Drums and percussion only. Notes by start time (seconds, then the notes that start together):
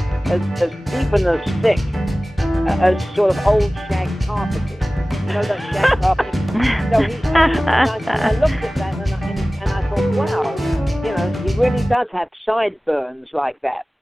0.12 kick
0.25 snare, closed hi-hat, high conga, claves, shekere
0.42 closed hi-hat
0.56 closed hi-hat, shekere
0.72 claves
0.86 open hi-hat, high conga, low conga, shekere
1.02 kick, closed hi-hat
1.16 kick, closed hi-hat, claves, shekere
1.46 snare, closed hi-hat, low conga, shekere
1.63 snare, closed hi-hat, high conga
1.77 kick, snare, closed hi-hat, claves, shekere
1.93 closed hi-hat, high conga
2.07 closed hi-hat, high conga, low conga, shekere
2.23 closed hi-hat, claves
2.38 kick, closed hi-hat, shekere
2.54 kick, closed hi-hat, high conga
2.68 snare, closed hi-hat, high conga, claves, shekere
2.85 closed hi-hat
2.99 snare, closed hi-hat, shekere
3.15 closed hi-hat, claves
3.30 open hi-hat, high conga, low conga, shekere
3.46 kick, snare, closed hi-hat
3.60 kick, closed hi-hat, high conga, claves, shekere
3.77 closed hi-hat
3.89 snare, closed hi-hat, low conga, shekere
4.05 snare, closed hi-hat, high conga
4.21 kick, closed hi-hat, claves, shekere
4.36 closed hi-hat, high conga
4.50 snare, closed hi-hat, low conga, shekere
4.67 closed hi-hat, claves
4.82 kick, closed hi-hat, shekere
4.97 kick, high conga
5.10 snare, closed hi-hat, high conga, claves, shekere
5.28 snare, closed hi-hat
5.42 snare, closed hi-hat, shekere
5.58 snare, claves
5.71 open hi-hat, high conga, low conga, shekere
5.88 kick, closed hi-hat
6.01 kick, closed hi-hat, high conga, claves, shekere
6.33 snare, closed hi-hat, low conga, shekere
6.48 closed hi-hat, high conga
6.62 kick, closed hi-hat, claves, shekere
6.79 closed hi-hat, high conga
6.93 closed hi-hat, high conga, low conga, shekere
7.08 snare, closed hi-hat, claves
7.24 kick, closed hi-hat, shekere
7.40 kick, closed hi-hat
7.54 snare, closed hi-hat, high conga, claves, shekere
7.70 closed hi-hat
7.85 closed hi-hat, shekere
8.00 snare, closed hi-hat, claves
8.14 open hi-hat, high conga, low conga, shekere
8.31 kick, snare, closed hi-hat
8.45 kick, closed hi-hat, high conga, claves, shekere
8.62 snare, closed hi-hat
8.76 snare, closed hi-hat, low conga, shekere
8.92 closed hi-hat, high conga
9.06 kick, snare, closed hi-hat, claves, shekere
9.23 closed hi-hat, high conga
9.36 snare, closed hi-hat, high conga, low conga, shekere
9.52 closed hi-hat, claves
9.66 kick, closed hi-hat, shekere
9.82 kick
9.96 snare, closed hi-hat, high conga, low conga, claves, shekere
10.12 snare, closed hi-hat
10.27 closed hi-hat, shekere
10.43 snare, claves
10.57 open hi-hat, high conga, low conga, shekere
10.72 kick, closed hi-hat
10.87 kick, closed hi-hat, claves, shekere
11.04 snare
11.17 snare, closed hi-hat, shekere
11.34 snare, closed hi-hat, high conga
11.48 kick, snare, closed hi-hat, claves, shekere
11.63 closed hi-hat, high conga
11.77 closed hi-hat, low conga, shekere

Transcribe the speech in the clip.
as, as deep and as thick uh, as sort of old shag carpeting. You know that shag carpeting. So he, I, I looked at that and I, and, and I thought, wow, you know, he really does have sideburns like that.